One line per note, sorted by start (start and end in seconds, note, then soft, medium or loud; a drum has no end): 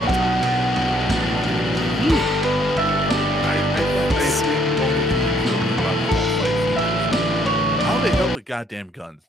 0.00 0.12 D4 medium
0.00 1.09 D4 medium
0.07 0.39 B1 loud
0.07 1.10 B2 loud
0.07 0.75 F#3 loud
0.07 0.78 B3 loud
0.07 1.38 F#5 loud
0.07 kick loud
0.07 ride loud
0.12 0.78 D4 loud
0.12 0.78 F#4 loud
0.42 0.73 B1 medium
0.42 1.74 B3 medium
0.42 ride medium
0.76 1.06 B1 loud
0.76 1.10 F#3 medium
0.76 1.09 B3 medium
0.76 1.10 D4 medium
0.76 1.08 F#4 medium
0.76 ride medium
1.09 1.39 A1 loud
1.09 2.09 B2 medium
1.09 2.09 F#3 medium
1.09 1.78 B3 medium
1.09 1.77 D4 medium
1.09 1.76 F#4 loud
1.09 kick medium
1.09 snare loud
1.09 ride loud
1.42 2.03 A1 medium
1.42 2.10 F#3 medium
1.42 ride medium
1.77 2.09 B3 medium
1.77 2.11 D4 medium
1.77 2.09 F#4 medium
1.77 ride medium
2.10 2.69 G1 loud
2.10 3.11 G2 loud
2.10 3.11 D3 loud
2.10 2.76 G3 loud
2.10 2.77 B3 loud
2.10 2.78 D4 loud
2.10 2.78 G4 loud
2.10 2.44 A4 medium
2.10 kick loud
2.10 crash loud
2.43 3.75 B3 medium
2.43 2.75 B4 medium
2.43 ride medium
2.76 3.06 G1 loud
2.76 3.10 G3 medium
2.76 3.10 B3 medium
2.76 3.11 D4 medium
2.76 3.09 G4 medium
2.76 4.77 A4 medium
2.76 3.09 E5 loud
2.76 ride medium
3.09 3.40 G1 medium
3.09 4.10 G2 medium
3.09 4.10 D3 medium
3.09 3.78 G3 medium
3.09 3.78 B3 medium
3.09 3.78 D4 medium
3.09 3.76 G4 loud
3.09 3.79 D5 medium
3.09 snare loud
3.09 ride loud
3.43 3.73 G1 medium
3.43 4.10 G3 medium
3.43 ride medium
3.77 4.07 G1 medium
3.77 4.10 G3 medium
3.77 4.10 B3 medium
3.77 4.13 D4 medium
3.77 4.09 G4 medium
3.77 4.11 B4 loud
3.77 ride medium
4.10 4.40 D2 loud
4.10 4.77 D3 loud
4.10 4.78 A3 loud
4.10 4.78 E4 loud
4.10 5.75 A4 medium
4.10 4.79 A4 loud
4.10 kick loud
4.10 ride loud
4.44 4.74 D2 medium
4.44 5.78 A3 medium
4.44 ride medium
4.77 5.07 D2 medium
4.77 5.12 D3 medium
4.77 5.11 A3 medium
4.77 5.11 E4 medium
4.77 5.10 A4 medium
4.77 ride medium
5.11 5.41 B1 loud
5.11 6.11 D3 medium
5.11 5.79 A3 medium
5.11 5.78 E4 medium
5.11 5.78 A4 medium
5.11 kick medium
5.11 high tom medium
5.44 6.04 B1 medium
5.44 6.12 D3 medium
5.44 snare medium
5.62 mid tom medium
5.78 6.11 A3 medium
5.78 6.10 E4 medium
5.78 6.10 A4 medium
5.78 floor tom loud
6.09 6.71 A1 loud
6.09 7.12 A2 loud
6.09 6.42 A4 loud
6.09 kick loud
6.09 crash loud
6.13 6.78 D3 loud
6.13 6.79 A3 loud
6.13 6.81 D4 loud
6.13 6.80 E4 loud
6.43 6.79 B4 medium
6.43 ride medium
6.76 7.07 A1 loud
6.76 7.13 D3 medium
6.76 7.13 A3 medium
6.76 7.09 E5 loud
6.76 ride medium
6.81 7.13 D4 medium
6.81 7.12 E4 loud
7.12 7.42 A1 medium
7.12 8.12 A2 medium
7.12 8.12 D3 medium
7.12 7.81 A3 medium
7.12 7.81 D4 medium
7.12 7.79 E4 medium
7.12 7.46 D5 medium
7.12 snare loud
7.12 ride loud
7.46 7.75 A1 medium
7.46 7.78 C#5 loud
7.46 ride medium
7.79 8.09 A#1 loud
7.79 8.12 A3 medium
7.79 8.14 D4 medium
7.79 8.11 E4 medium
7.79 8.13 D5 loud
7.79 ride medium
8.13 8.35 B1 loud
8.13 8.35 B2 medium
8.13 8.35 F#3 loud
8.13 8.35 B3 loud
8.13 8.35 D4 loud
8.13 8.35 F#4 loud
8.13 8.35 B4 medium
8.13 kick loud
8.13 ride loud